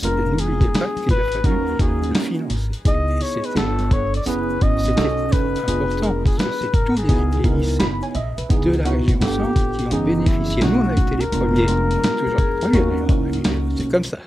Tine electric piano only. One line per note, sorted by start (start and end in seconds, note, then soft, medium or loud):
0.03 1.02 G#3 medium
0.03 1.03 B3 medium
0.03 1.03 D4 medium
0.03 1.03 F4 medium
1.44 1.75 A#3 medium
1.44 1.75 C#4 medium
1.44 1.75 D#4 medium
1.44 1.75 F#4 loud
1.79 2.52 A#3 medium
1.79 2.52 C#4 medium
1.79 2.53 D#4 medium
1.79 2.53 F#4 medium
2.85 3.54 B3 medium
2.85 3.56 D#4 medium
2.85 3.56 E4 medium
2.85 3.56 G#4 medium
3.55 4.16 B3 medium
3.55 4.17 D4 medium
3.55 4.17 F4 medium
3.55 4.17 A4 medium
4.26 4.57 B3 medium
4.26 4.57 C#4 medium
4.26 4.57 E4 medium
4.26 4.57 G#4 medium
4.61 4.97 B3 medium
4.61 4.95 C#4 medium
4.61 4.97 E4 medium
4.61 4.96 F#4 medium
4.96 5.57 C#4 medium
4.96 5.58 D#4 medium
4.96 5.58 F#4 medium
4.96 5.58 A4 medium
5.67 6.67 B3 medium
5.67 6.67 D4 medium
5.67 6.67 F4 medium
5.67 6.68 G#4 medium
7.08 7.39 B3 medium
7.08 7.39 D#4 medium
7.08 7.40 E4 medium
7.08 7.40 G#4 medium
7.44 8.17 B3 medium
7.44 8.17 D#4 medium
7.44 8.17 E4 medium
7.44 7.80 A#4 medium
7.79 8.01 B5 medium
8.02 8.14 C#5 medium
8.02 8.14 G#5 medium
8.15 8.37 D#5 medium
8.15 8.48 E5 medium
8.38 8.72 B4 medium
8.49 8.77 B3 medium
8.49 8.78 D#4 medium
8.49 8.78 E4 medium
8.49 8.78 G#4 medium
8.85 9.19 B3 medium
8.85 9.21 D#4 medium
8.85 9.21 E4 medium
8.85 9.21 F#4 medium
9.20 9.81 B3 medium
9.20 9.82 D4 medium
9.20 9.82 F4 medium
9.20 9.82 A4 medium
9.91 10.53 E3 medium
9.91 10.52 B3 medium
9.91 10.52 C#4 medium
9.91 10.53 G#4 medium
10.61 11.22 A3 medium
10.61 11.23 C#4 medium
10.61 11.23 D#4 medium
10.61 11.23 F#4 medium
11.32 11.60 G#3 medium
11.32 11.60 B3 medium
11.32 11.60 D4 medium
11.32 11.61 F4 medium
11.67 12.67 G#3 medium
11.67 12.67 B3 medium
11.67 12.67 D4 medium
11.67 12.67 F4 medium
12.73 13.89 A#3 loud
12.73 13.89 C#4 medium
12.73 13.89 D#4 medium
12.73 13.89 F#4 loud